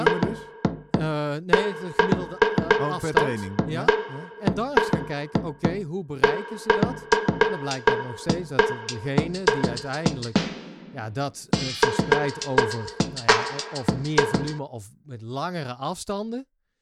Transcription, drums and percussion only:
0.06 cross-stick
0.23 kick
0.65 kick
0.94 kick
1.53 cross-stick
1.99 cross-stick
2.12 kick
2.42 cross-stick
2.58 kick
2.71 cross-stick
3.17 cross-stick
3.59 kick
3.88 cross-stick
4.47 kick
4.77 cross-stick
4.93 kick
5.35 kick
5.65 kick
6.24 cross-stick
6.70 cross-stick
6.83 kick
7.12 cross-stick, closed hi-hat
7.28 kick
7.41 cross-stick
7.71 closed hi-hat
7.87 cross-stick
8.29 kick, closed hi-hat
8.59 cross-stick
8.89 closed hi-hat
9.18 kick, shaker
9.34 shaker
9.47 cross-stick, closed hi-hat, shaker
9.64 kick, shaker
9.77 shaker
9.93 shaker
10.06 kick, closed hi-hat, shaker
10.23 shaker
10.36 kick, snare
11.53 kick, crash, shaker
11.69 shaker
11.82 cross-stick, closed hi-hat, shaker
11.99 kick, shaker
12.12 cross-stick, shaker
12.29 shaker
12.42 closed hi-hat, shaker
12.58 cross-stick, shaker
12.71 shaker
12.87 shaker
13.00 kick, closed hi-hat, shaker
13.17 shaker
13.30 cross-stick, clap, shaker
13.46 shaker
13.59 closed hi-hat, shaker
13.75 shaker
13.88 kick, shaker
14.05 shaker
14.18 cross-stick, closed hi-hat, shaker
14.34 kick, shaker
14.47 shaker

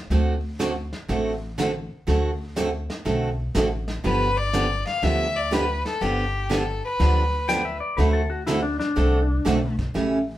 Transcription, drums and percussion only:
0.11 brush sweep, snare
0.60 snare, hi-hat pedal
0.93 snare
1.09 brush sweep, snare
1.58 snare, hi-hat pedal
2.07 brush sweep, snare
2.57 snare, hi-hat pedal
2.90 snare
3.06 brush sweep, snare
3.55 snare, hi-hat pedal
3.88 snare
4.04 brush sweep, snare
4.53 snare, hi-hat pedal
4.87 snare
5.03 brush sweep, snare
5.52 snare, hi-hat pedal
5.85 snare
6.02 brush sweep, snare
6.51 snare, hi-hat pedal
7.00 brush sweep, snare
7.49 snare, hi-hat pedal
7.98 brush sweep, snare
8.47 snare, hi-hat pedal
8.80 snare
8.97 brush sweep, snare
9.46 snare, hi-hat pedal
9.79 kick, snare
9.95 brush sweep, snare

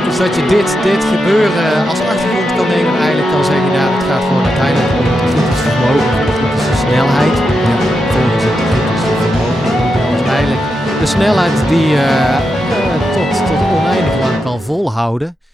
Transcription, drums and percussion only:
4.45 kick, crash
4.75 snare, crash
4.90 kick
5.05 kick, crash
5.36 snare, crash
5.51 kick, crash
5.66 crash
5.97 snare, crash
6.13 kick
6.27 kick, crash
6.58 snare, crash
6.73 kick
6.89 crash
7.19 snare, crash
7.34 kick
7.49 kick, crash
7.80 snare, crash
8.10 kick, snare
8.42 snare
8.57 snare
8.72 kick, snare
9.04 snare
9.20 snare
9.34 kick, crash
9.50 open hi-hat
9.65 snare, open hi-hat
9.79 kick, open hi-hat
9.94 kick, open hi-hat
10.10 open hi-hat
10.25 snare, open hi-hat
10.40 kick, open hi-hat
10.55 open hi-hat
10.71 open hi-hat
10.86 snare, open hi-hat
11.01 kick, open hi-hat
11.16 kick, open hi-hat
11.31 open hi-hat
11.47 snare, open hi-hat
11.61 kick, open hi-hat
11.78 open hi-hat
11.93 open hi-hat
12.08 snare, open hi-hat
12.24 kick, open hi-hat
12.39 kick, open hi-hat
12.54 open hi-hat
12.69 snare, open hi-hat
12.85 kick, open hi-hat
13.00 kick, open hi-hat
13.15 open hi-hat
13.30 snare, open hi-hat
13.45 kick, open hi-hat
13.61 kick, open hi-hat
13.76 open hi-hat
13.91 snare, open hi-hat
14.06 kick, open hi-hat
14.23 snare

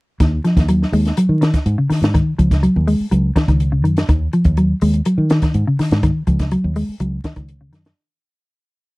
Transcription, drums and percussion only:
0.20 kick, snare, closed hi-hat
0.45 snare, closed hi-hat
0.57 kick, snare, closed hi-hat
0.68 closed hi-hat
0.82 snare
0.93 open hi-hat
1.05 snare, closed hi-hat
1.17 closed hi-hat
1.42 snare, closed hi-hat
1.54 kick, snare, closed hi-hat
1.66 closed hi-hat
1.90 snare, open hi-hat
2.03 snare, closed hi-hat
2.14 kick, closed hi-hat
2.39 kick, closed hi-hat
2.51 kick, snare, closed hi-hat
2.63 closed hi-hat
2.88 open hi-hat
3.12 closed hi-hat
3.36 kick, snare, closed hi-hat
3.48 kick, closed hi-hat
3.60 closed hi-hat
3.85 closed hi-hat
3.97 snare, closed hi-hat
4.09 kick, closed hi-hat
4.33 closed hi-hat
4.44 kick, closed hi-hat
4.57 closed hi-hat
4.81 open hi-hat
4.93 closed hi-hat
5.05 closed hi-hat
5.30 snare, closed hi-hat
5.42 kick, snare, closed hi-hat
5.54 closed hi-hat
5.79 snare, open hi-hat
5.91 snare, closed hi-hat
6.03 kick, closed hi-hat
6.27 kick, closed hi-hat
6.39 kick, snare, closed hi-hat
6.51 closed hi-hat
6.76 open hi-hat
7.00 closed hi-hat
7.24 kick, snare, closed hi-hat
7.36 kick, closed hi-hat
7.49 closed hi-hat
7.73 snare, closed hi-hat
7.85 snare, closed hi-hat

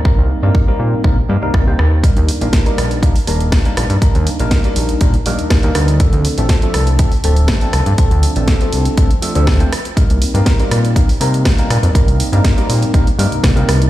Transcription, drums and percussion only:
0.05 kick
0.55 kick
1.04 kick
1.54 kick, cross-stick
1.79 cross-stick
2.04 kick, closed hi-hat
2.17 closed hi-hat
2.29 open hi-hat
2.41 closed hi-hat
2.53 kick, snare, closed hi-hat
2.66 closed hi-hat
2.78 cross-stick, open hi-hat
2.91 closed hi-hat
3.03 kick, closed hi-hat
3.16 open hi-hat
3.27 open hi-hat
3.41 closed hi-hat
3.52 kick, cross-stick, snare, closed hi-hat
3.65 closed hi-hat
3.77 cross-stick, open hi-hat
3.90 closed hi-hat
4.02 kick, closed hi-hat
4.15 closed hi-hat
4.27 open hi-hat
4.39 closed hi-hat
4.51 kick, snare, closed hi-hat
4.64 closed hi-hat
4.76 open hi-hat
4.89 closed hi-hat
5.01 kick, closed hi-hat
5.14 closed hi-hat
5.26 open hi-hat
5.39 closed hi-hat
5.50 kick, cross-stick, snare, closed hi-hat
5.63 closed hi-hat
5.75 cross-stick, open hi-hat
5.88 closed hi-hat
6.00 kick, closed hi-hat
6.13 closed hi-hat
6.25 open hi-hat
6.38 closed hi-hat
6.49 kick, snare, closed hi-hat
6.62 closed hi-hat
6.74 cross-stick, open hi-hat
6.87 closed hi-hat
6.99 kick, closed hi-hat
7.12 open hi-hat
7.24 open hi-hat
7.36 closed hi-hat
7.48 kick, cross-stick, snare, closed hi-hat
7.61 closed hi-hat
7.73 cross-stick, open hi-hat
7.86 closed hi-hat
7.98 kick, closed hi-hat
8.11 closed hi-hat
8.23 open hi-hat
8.36 closed hi-hat
8.48 kick, snare, closed hi-hat
8.61 closed hi-hat
8.73 open hi-hat
8.85 closed hi-hat
8.97 kick, closed hi-hat
9.11 closed hi-hat
9.22 open hi-hat
9.35 closed hi-hat
9.47 kick, cross-stick, snare, open hi-hat
9.60 closed hi-hat
9.73 cross-stick, open hi-hat
9.85 closed hi-hat
9.97 kick, closed hi-hat
10.10 closed hi-hat
10.22 open hi-hat
10.35 closed hi-hat
10.46 kick, snare, closed hi-hat
10.60 closed hi-hat
10.71 cross-stick, open hi-hat
10.85 closed hi-hat
10.96 kick, closed hi-hat
11.09 open hi-hat
11.21 open hi-hat
11.34 closed hi-hat
11.45 kick, cross-stick, snare, closed hi-hat
11.59 closed hi-hat
11.71 cross-stick, open hi-hat
11.83 closed hi-hat
11.95 kick, closed hi-hat
12.08 closed hi-hat
12.20 open hi-hat
12.33 closed hi-hat
12.44 kick, snare, closed hi-hat
12.58 closed hi-hat
12.70 open hi-hat
12.83 closed hi-hat
12.94 kick, closed hi-hat
13.07 closed hi-hat
13.19 open hi-hat
13.32 closed hi-hat
13.44 kick, cross-stick, snare, closed hi-hat
13.57 closed hi-hat
13.69 cross-stick, open hi-hat
13.82 closed hi-hat

